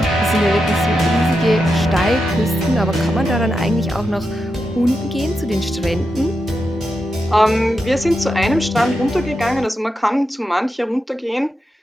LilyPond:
<<
  \new Staff \with { instrumentName = "Lead electric guitar" } { \time 6/8 \key e \phrygian \tempo 4. = 62 <b b'>2 r4 | r2. | r2. | r2. |
r2. | }
  \new Staff \with { instrumentName = "Clean electric guitar" } { \time 6/8 \key e \phrygian r2. | <e g d' e' b'>8 <d' e' b'>8 <g d' e' b'>8 <e g d' e' b'>8 <g d' e' b'>4 | a,8 g8 c'8 g8 e'8 c'8 | e8 g8 b8 g8 e'8 b8 |
g,8 g8 b8 g8 d'8 b8 | }
  \new Staff \with { instrumentName = "Overdriven electric guitar" } { \clef bass \time 6/8 \key e \phrygian <e g b e'>2. | <e g b>8 <e g>8 <e g>8 <e g>8 <e g>8 <e g>8 | r2. | r2. |
r2. | }
  \new Staff \with { instrumentName = "Picked electric bass" } { \clef bass \time 6/8 \key e \phrygian e,,8 e,,8 e,,8 e,,8 a,,8 e,,8 | e,,8 e,,8 e,,8 e,8 e,,8 e,,8 | a,,4 a,,8 a,8 d,8 d,8 | e,,8 e,,8 e,,8 b,,8 e,,8 d,8 |
g,,4 g,,8 g,8 c,8 g,,8 | }
  \new DrumStaff \with { instrumentName = "Drums" } \drummode { \time 6/8 <bd cymr>8 cymr8 cymr8 <cymr sn>8 cymr8 sn16 tomfh16 | <cymc bd>8 hh8 hh8 <hh sn>8 hh8 hh8 | <hh bd>8 hh8 <hh bd>8 hh8 hh8 hh8 | <hh bd>8 hh8 <hh bd>8 hh8 hh8 hh8 |
<hh bd>8 hh8 <hh bd>8 <hh sn>8 hh8 hh8 | }
>>